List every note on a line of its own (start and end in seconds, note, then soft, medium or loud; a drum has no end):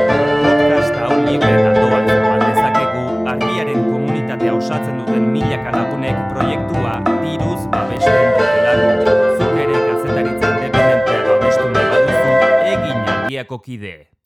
0.00 0.11 C5 soft
0.00 0.11 C5 medium
0.08 1.37 D3 medium
0.08 0.26 A4 medium
0.08 0.26 D5 medium
0.08 0.95 D5 loud
0.08 0.26 F5 medium
0.08 bombo low medium
0.13 0.96 A4 medium
0.27 0.43 D5 soft
0.27 0.43 F5 medium
0.41 0.74 D4 medium
0.41 0.59 A4 medium
0.41 0.59 D5 medium
0.41 0.58 F5 medium
0.45 bombo low medium
0.59 0.75 A4 medium
0.59 0.75 D5 medium
0.59 0.76 F5 medium
0.59 bombo low soft
0.75 1.08 F4 medium
0.75 0.93 A4 medium
0.75 0.93 D5 medium
0.75 0.92 F5 medium
0.75 bombo low medium
0.93 1.09 D5 soft
0.93 1.10 F5 medium
1.09 1.41 D4 medium
1.09 1.26 A4 medium
1.09 1.26 D5 medium
1.09 1.25 F5 medium
1.09 bombo rim medium
1.26 1.34 C5 medium
1.26 1.42 D5 soft
1.26 1.41 F5 medium
1.26 bombo low soft
1.30 1.43 E4 soft
1.30 1.35 G4 medium
1.30 1.43 A4 medium
1.41 2.70 A2 medium
1.41 1.58 E4 medium
1.41 2.42 A4 medium
1.41 1.57 A4 medium
1.41 1.58 C5 medium
1.41 2.43 C5 medium
1.41 1.58 E5 medium
1.41 1.57 A5 medium
1.41 bombo low medium
1.58 1.74 E4 soft
1.58 1.74 A4 medium
1.58 1.75 A5 soft
1.74 2.07 C4 medium
1.74 1.90 E4 medium
1.74 1.90 A4 medium
1.74 1.91 E5 medium
1.74 1.90 A5 medium
1.74 bombo low medium
1.91 2.07 E4 medium
1.91 2.07 A4 medium
1.91 2.07 C5 medium
1.91 2.07 E5 medium
1.91 2.08 A5 medium
1.91 bombo low medium
2.07 2.24 E4 medium
2.07 2.40 A4 medium
2.07 2.23 A4 medium
2.07 2.25 C5 medium
2.07 2.25 E5 medium
2.07 2.22 A5 medium
2.07 bombo low medium
2.24 2.39 E4 soft
2.24 2.40 A4 medium
2.24 2.41 A5 soft
2.40 2.73 C4 medium
2.40 2.57 E4 medium
2.40 2.56 A4 medium
2.40 2.58 E5 medium
2.40 2.56 A5 medium
2.40 bombo rim medium
2.57 2.75 E4 soft
2.57 2.75 A4 soft
2.57 2.74 A5 medium
2.57 bombo low medium
2.74 3.39 F2 medium
2.74 3.37 C5 medium
2.74 3.43 E5 medium
3.07 3.61 A3 soft
3.07 3.61 C4 soft
3.07 3.62 F4 soft
3.41 4.05 C3 soft
3.41 5.04 A4 medium
3.41 5.03 D5 medium
3.74 4.27 A3 soft
3.74 4.27 C4 soft
3.74 4.28 F4 soft
4.08 4.72 C3 medium
4.40 4.93 A3 soft
4.40 4.94 C4 soft
4.40 4.94 F4 soft
4.73 5.38 C3 medium
5.07 5.34 A3 soft
5.07 5.34 C4 soft
5.07 5.34 F4 soft
5.41 6.05 C3 medium
5.41 bombo low medium
5.73 6.27 G3 soft
5.73 6.27 C4 soft
5.73 6.27 E4 soft
5.73 bombo rim soft
6.07 6.72 G2 medium
6.07 bombo low soft
6.40 6.94 G3 soft
6.40 6.94 C4 soft
6.40 6.94 E4 soft
6.40 bombo rim soft
6.40 bombo low soft
6.58 bombo low soft
6.73 7.38 G2 medium
6.73 bombo low medium
7.06 7.60 G3 soft
7.06 7.60 C4 soft
7.06 7.60 E4 soft
7.06 bombo rim soft
7.39 8.05 G2 medium
7.39 bombo low medium
7.73 8.00 G3 soft
7.73 8.01 C4 soft
7.73 8.01 E4 soft
7.73 bombo rim medium
7.73 bombo low soft
7.90 bombo low soft
8.00 8.07 C5 medium
8.00 8.09 F5 medium
8.06 9.36 F2 medium
8.06 8.23 A4 medium
8.06 8.22 C5 medium
8.06 8.42 C5 loud
8.06 8.41 E5 loud
8.06 8.21 F5 medium
8.06 bombo low medium
8.22 8.38 C5 soft
8.22 8.38 F5 medium
8.38 8.56 A4 medium
8.38 9.00 A4 medium
8.38 8.55 C5 medium
8.38 9.00 D5 loud
8.38 8.54 F5 medium
8.55 8.72 C5 soft
8.55 8.73 F5 soft
8.72 9.38 A3 soft
8.72 9.38 C4 soft
8.72 9.38 F4 medium
8.72 8.90 A4 soft
8.72 8.88 C5 medium
8.72 8.88 F5 medium
8.72 bombo low medium
8.89 9.05 C5 soft
8.89 9.05 F5 medium
9.00 9.08 A4 medium
9.00 9.06 D5 medium
9.05 9.11 G#4 medium
9.05 9.23 A4 medium
9.05 9.41 C5 medium
9.05 9.22 C5 medium
9.05 9.21 F5 medium
9.05 bombo low medium
9.10 9.42 G4 medium
9.22 9.39 C5 soft
9.22 9.40 F5 medium
9.39 10.70 C3 medium
9.39 9.54 E4 medium
9.39 10.40 A4 medium
9.39 9.57 A4 medium
9.39 9.56 C5 medium
9.39 9.55 F5 medium
9.39 bombo low medium
9.54 10.41 F4 medium
9.54 9.73 C5 soft
9.54 9.74 F5 medium
9.74 9.90 A4 medium
9.74 9.90 C5 medium
9.74 9.89 F5 medium
9.90 10.08 C5 soft
9.90 10.07 F5 soft
10.07 10.72 A3 soft
10.07 10.72 C4 soft
10.07 10.72 F4 medium
10.07 10.24 A4 medium
10.07 10.25 C5 medium
10.07 10.24 F5 medium
10.07 bombo low medium
10.25 10.41 C5 soft
10.25 10.41 F5 medium
10.40 10.58 A4 medium
10.40 10.57 C5 medium
10.40 10.56 F5 loud
10.40 bombo low medium
10.58 10.72 C5 soft
10.58 10.73 F5 medium
10.73 12.03 C3 medium
10.73 10.91 E4 medium
10.73 10.90 G4 medium
10.73 10.91 C5 medium
10.73 10.82 D5 medium
10.73 10.90 E5 medium
10.73 11.06 E5 loud
10.73 10.90 G5 medium
10.73 bombo low medium
10.80 11.06 C5 medium
10.91 11.05 E4 soft
10.91 11.06 C5 soft
10.91 11.07 G5 medium
11.06 11.24 E4 medium
11.06 11.23 G4 medium
11.06 11.24 C5 medium
11.06 11.26 D5 medium
11.06 11.24 E5 medium
11.06 11.23 G5 medium
11.10 11.27 A4 medium
11.25 11.40 E4 soft
11.25 11.40 G4 medium
11.25 11.40 C5 medium
11.25 11.40 C5 soft
11.25 11.41 G5 soft
11.40 12.06 G3 soft
11.40 12.06 C4 soft
11.40 11.57 E4 medium
11.40 12.06 E4 soft
11.40 11.56 C5 medium
11.40 11.56 E5 medium
11.40 11.58 E5 medium
11.40 11.56 G5 medium
11.40 bombo low medium
11.57 11.73 E4 soft
11.57 11.64 G4 medium
11.57 11.74 C5 soft
11.57 11.64 C5 medium
11.57 11.74 G5 medium
11.74 11.91 E4 medium
11.74 11.91 G4 medium
11.74 11.94 A4 medium
11.74 11.90 C5 medium
11.74 11.93 D5 medium
11.74 11.91 E5 medium
11.74 11.90 G5 medium
11.74 bombo low medium
11.91 12.07 E4 soft
11.91 12.08 G4 medium
11.91 12.07 C5 soft
11.91 12.07 C5 medium
11.91 12.07 G5 soft
12.07 13.29 G2 medium
12.07 12.24 E4 medium
12.07 12.24 G4 medium
12.07 12.24 C5 medium
12.07 13.04 C5 medium
12.07 13.04 E5 loud
12.07 12.24 E5 medium
12.07 12.23 G5 medium
12.07 bombo low medium
12.24 12.41 E4 soft
12.24 12.41 C5 soft
12.24 12.41 G5 soft
12.41 12.58 E4 medium
12.41 12.58 G4 medium
12.41 12.57 C5 medium
12.41 12.58 E5 medium
12.41 12.56 G5 medium
12.57 12.73 E4 soft
12.57 12.73 C5 soft
12.57 12.73 G5 soft
12.73 13.29 G3 soft
12.73 13.29 C4 soft
12.73 12.90 E4 medium
12.73 13.29 E4 medium
12.73 12.89 C5 soft
12.73 12.91 E5 medium
12.73 12.89 G5 medium
12.73 bombo low medium
12.90 13.06 E4 soft
12.90 13.06 C5 medium
12.90 13.06 G5 medium
13.07 13.24 E4 medium
13.07 13.24 G4 medium
13.07 13.24 C5 loud
13.07 13.24 E5 medium
13.07 13.23 G5 medium
13.07 bombo low medium
13.24 13.29 E4 soft
13.24 13.29 C5 soft
13.24 13.29 G5 soft